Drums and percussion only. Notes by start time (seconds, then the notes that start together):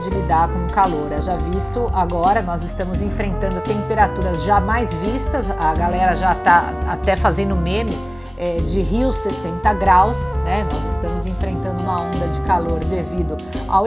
0.11 kick, ride
0.35 snare
0.69 ride
0.84 snare, hi-hat pedal, ride
1.18 kick
1.39 kick, ride
1.53 kick, ride
1.88 kick
2.09 ride
2.23 snare, hi-hat pedal, ride
2.60 snare
2.80 ride
2.94 kick, ride
3.51 ride
3.65 snare, hi-hat pedal, ride
4.00 kick
4.21 kick, ride
4.34 ride
4.57 kick
4.70 kick
4.91 ride
5.04 snare, hi-hat pedal, ride
5.27 kick
5.42 snare
5.62 ride
5.75 kick, ride
6.12 snare
6.32 ride
6.46 snare, hi-hat pedal, ride
6.82 kick
7.04 kick, ride
7.17 kick, ride
7.53 kick
7.73 ride
7.87 snare, hi-hat pedal, ride
8.24 snare
8.45 ride
8.58 kick, ride
8.82 snare
9.15 ride
9.29 snare, hi-hat pedal, ride
9.64 kick
9.86 kick, ride
9.99 ride
10.21 kick
10.35 kick
10.56 ride
10.70 snare, hi-hat pedal, ride
10.92 kick
11.07 snare
11.27 ride
11.41 kick, ride
11.77 snare
11.98 ride
12.13 snare, hi-hat pedal, ride
12.47 kick
12.69 kick, ride
12.82 kick, ride
13.18 kick
13.39 ride
13.52 snare, hi-hat pedal, ride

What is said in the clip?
de lidar com o calor. Já visto agora, nós estamos enfrentando temperaturas jamais vistas. A galera já está até fazendo meme é, de Rio 60 graus, né? Nós estamos enfrentando uma onda de calor devido ao